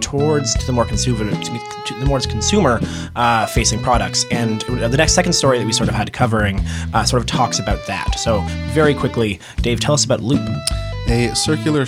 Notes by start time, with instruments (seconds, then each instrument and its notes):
0.18 fingered electric bass A2, overdriven electric guitar E5, closed hi-hat
0.41 overdriven electric guitar E5
0.55 fingered electric bass E1, overdriven electric guitar B4, kick, closed hi-hat
0.93 fingered electric bass B1, kick, closed hi-hat
1.30 clean electric guitar E3 B3 D4 G#4, snare, closed hi-hat
1.35 overdriven electric guitar G#4
1.69 closed hi-hat
2.06 kick, closed hi-hat
2.25 fingered electric bass E1
2.44 closed hi-hat
2.81 clean electric guitar E3 B3 D4 G#4, snare, closed hi-hat
3.19 overdriven electric guitar E5, closed hi-hat
3.41 overdriven electric guitar E5
3.56 fingered electric bass B1, overdriven electric guitar B4, kick, closed hi-hat
3.76 fingered electric bass B2
3.94 kick, closed hi-hat
4.31 clean electric guitar B2 A3 D#4 F#4, fingered electric bass B2, snare, closed hi-hat
4.36 overdriven electric guitar A4
4.69 fingered electric bass A1, closed hi-hat
5.07 kick, closed hi-hat
5.44 fingered electric bass B2, snare, closed hi-hat
5.82 fingered electric bass B1, clean electric guitar B2 A3 D#4 F#4, snare, closed hi-hat
6.20 fingered electric bass G#2, snare
6.38 fingered electric bass F#2, floor tom
6.58 fingered electric bass E2, kick, crash
6.95 fingered electric bass B1, closed hi-hat
7.32 clean electric guitar E3 B3 D4 G#4, overdriven electric guitar D5, snare, closed hi-hat
7.55 overdriven electric guitar E5
7.70 overdriven electric guitar D5, kick, closed hi-hat
7.92 overdriven electric guitar B4
8.08 overdriven electric guitar G4, kick, closed hi-hat
8.27 fingered electric bass E2
8.46 overdriven electric guitar D4, closed hi-hat
8.82 clean electric guitar E3 B3 D4 G#4, snare, closed hi-hat
9.21 closed hi-hat
9.58 fingered electric bass A1, kick, closed hi-hat
9.78 fingered electric bass A2
9.96 closed hi-hat
10.32 clean electric guitar A2 G3 C#4 E4, fingered electric bass A2, overdriven electric guitar E5, snare, closed hi-hat
10.55 overdriven electric guitar E5
10.70 fingered electric bass G1, overdriven electric guitar E5, kick, closed hi-hat
10.92 overdriven electric guitar B4
11.08 overdriven electric guitar G4, kick, closed hi-hat
11.45 fingered electric bass A2, overdriven electric guitar E4, closed hi-hat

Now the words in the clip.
towards to the more consumer to the more consumer uh, facing products, and the next second story that we sort of had covering uh, sort of talks about that. So very quickly, Dave, tell us about Loop. A circular